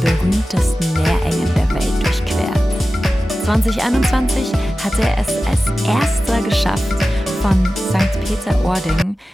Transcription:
Already playing: B2 A4 C#5 D5 F#5
0.07 A4, kick, snare, clap, closed hi-hat, shaker
0.21 F#2 F#3 A3 B3 D4 F#4, shaker
0.32 B1, snare, closed hi-hat, open hi-hat, shaker
0.47 shaker
0.56 E2 G3 A3 D4 E4 F#4 A4 B4 D5 F#5, kick, closed hi-hat, shaker
0.71 shaker
0.81 closed hi-hat, open hi-hat, shaker
0.96 E2, snare, high woodblock, shaker
1.06 E1 A4, kick, snare, clap, closed hi-hat, shaker
1.20 E2, snare, shaker
1.31 G3 A3 D4 E4 F#4 A4, closed hi-hat, open hi-hat, shaker
1.45 E2, snare, shaker
1.56 D2, kick, closed hi-hat, shaker
1.69 E1 G3 A3 D4 E4 F#4, high woodblock, shaker
1.80 closed hi-hat, open hi-hat, shaker
1.96 shaker
2.05 B4, kick, snare, clap, closed hi-hat, shaker
2.20 E2, shaker
2.30 E2 G3 A3 D4 E4 F#4, closed hi-hat, open hi-hat, shaker
2.45 shaker
2.54 G3 A3 D4 E4 F#4 D5 E5, kick, closed hi-hat, shaker
2.69 snare, shaker
2.80 kick, closed hi-hat, open hi-hat, shaker
2.94 E2, high woodblock, shaker
3.05 E1 C#5, kick, snare, clap, closed hi-hat, shaker
3.19 E2, shaker
3.29 G3 A3 D4 E4 F#4 D5, closed hi-hat, open hi-hat, shaker
3.44 E2, snare, shaker
3.54 kick, closed hi-hat, shaker
3.68 closed hi-hat, high woodblock, shaker
3.79 closed hi-hat, open hi-hat, shaker
3.93 B1 G3 A3 D4 E4 F#4, shaker
4.04 E1 F#5, kick, snare, clap, closed hi-hat, shaker
4.19 shaker
4.28 A1 G3 A3 D4 E4 G4 B4 D5 E5, snare, closed hi-hat, open hi-hat, shaker
4.43 shaker
4.53 A1 G3 A3 D4 E4 G4 E5, kick, closed hi-hat, shaker
4.67 low conga, shaker
4.78 closed hi-hat, open hi-hat, shaker
4.92 A1, snare, high conga, high woodblock, shaker
5.03 A2 D5, kick, snare, clap, closed hi-hat, shaker
5.17 A1, snare, shaker
5.28 G3 A3 D4 E4 G4 D5, closed hi-hat, open hi-hat, low conga, shaker
5.42 A1, snare, shaker
5.53 G2, kick, closed hi-hat, shaker
5.66 A2 G3 A3 D4 E4 G4, high conga, high woodblock, shaker
5.78 closed hi-hat, open hi-hat, shaker
5.92 shaker
6.02 E5, kick, snare, clap, closed hi-hat, shaker
6.16 A1, shaker
6.27 A1 G3 A3 D4 E4 G4, closed hi-hat, open hi-hat, high conga, shaker
6.42 shaker
6.51 G3 A3 D4 E4 G4 D5, kick, closed hi-hat, shaker
6.65 snare, low conga, shaker
6.76 kick, closed hi-hat, open hi-hat, shaker
6.91 A1, high conga, high woodblock, shaker
7.01 A2 C#5, kick, snare, clap, closed hi-hat, shaker
7.15 A1, shaker
7.26 G3 A3 D4 E4 G4 C#5, closed hi-hat, open hi-hat, low conga, shaker
7.40 A1, snare, shaker
7.51 kick, closed hi-hat, shaker
7.64 closed hi-hat, high conga, high woodblock, shaker
7.75 G3 A3 D4 E4 A4, closed hi-hat, open hi-hat, shaker
7.90 A2, shaker
8.01 D5, kick, snare, clap, closed hi-hat, shaker
8.14 E2 G3 A3 D4 E4 G4, shaker
8.25 G1 F#4 A4, snare, closed hi-hat, open hi-hat, high conga, shaker
8.40 shaker
8.50 G1 G3 A3 B3 D4 F#4 D5, kick, closed hi-hat, shaker
8.64 low conga, shaker
8.75 closed hi-hat, open hi-hat, shaker
8.89 G1, snare, high conga, high woodblock, shaker

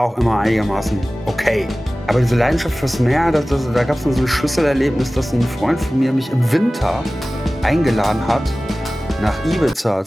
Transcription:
0.20 C2 C3 E3 G3 A3 C4 E4 G4 C5 E5 G5 A5, kick, closed hi-hat
0.45 F1 A3 E4 G4 C5, snare, closed hi-hat
0.62 G1, closed hi-hat
0.74 A3 E4 G4 C5
0.86 kick, snare, closed hi-hat
1.03 A1 A3 E4 G4 D5, kick, closed hi-hat
1.27 A3 E4 G4 D5, snare, closed hi-hat
1.45 B1, closed hi-hat
1.56 A3 E4 G4 D5
1.69 G#1, snare, closed hi-hat
1.85 G1 G2 F3 B3 D4 F4 G4 D5 F5 B5, kick, closed hi-hat
2.09 A1 B3 F4 G4 E5, snare, closed hi-hat
2.27 G1, closed hi-hat
2.39 B3 F4 G4 D5
2.51 kick, snare, closed hi-hat
2.68 F1 B3 F4 G4 E5, kick, closed hi-hat
2.92 B3 F4 G4 A4, snare, closed hi-hat
3.10 E1, closed hi-hat
3.21 B3 F4 G4 A4
3.34 D#2, snare, closed hi-hat
3.50 D2 D3 F#3 A3 C4 F#4 A4 D5 F#5 A5 C6, kick, closed hi-hat
3.73 C2 C4 F#4 A4 E5, snare, closed hi-hat
3.92 A1, closed hi-hat
4.03 C4 F#4 A4 D5
4.16 kick, snare, closed hi-hat
4.32 B1 C4 F#4 A4 D5, kick, closed hi-hat
4.57 C4 F#4 A4 B4, snare, closed hi-hat
4.75 C2, closed hi-hat
4.86 C4 F#4 A4 B4
4.99 G#1, snare, closed hi-hat
5.15 G1 G2 F3 G3 B3 F4 G4 D5 F5 G5 B5, kick, closed hi-hat
5.40 B1 B3 F4 G4 D5, snare, closed hi-hat
5.57 D2, closed hi-hat
5.69 B3 F4 G4 B4
5.81 kick, snare, closed hi-hat
5.98 E3 G#3 B3 E4 G#4 D5 E5 G#5 B5
6.23 D5 G#5
6.40 D4 G#4 B4 E5
6.64 G#4 D5
6.80 C2 C3 D3 G3 A3 C4 D4 E4 A4 D5, kick, crash, tambourine
7.05 B1, snare, ride, tambourine
7.12 C4 E4 A4 E5
7.22 G1, clap, ride, tambourine
7.33 C4 E4 A4 D5
7.46 kick, snare, ride, tambourine
7.62 G1 D4 E4 G4, kick, ride, tambourine
7.75 C4 E4 A4 D5
7.87 snare, ride, tambourine
8.04 B1, clap, ride, tambourine
8.17 C4 E4 A4 D5
8.28 D2 E4 A4, snare, ride, tambourine
8.45 C#2 C#3 E3 C#4 G4 A4 E5, kick, ride, tambourine
8.69 A1, snare, ride, tambourine
8.78 C#4 G4 A4 E5
8.86 E1, clap, ride, tambourine
8.99 C#4 G4 A4 E5
9.10 E4 G4 C#5, kick, snare, ride, tambourine
9.26 G1, kick, ride, tambourine
9.39 C#4 G4 A4 E5
9.51 snare, ride, tambourine
9.68 A1 E4 G4 B4, clap, ride, tambourine

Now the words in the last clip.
auch immer einigermaßen okay. Aber diese Leidenschaft fürs Meer, das, das, da gab es dann so ein Schlüsselerlebnis, dass ein Freund von mir mich im Winter eingeladen hat, nach Ibiza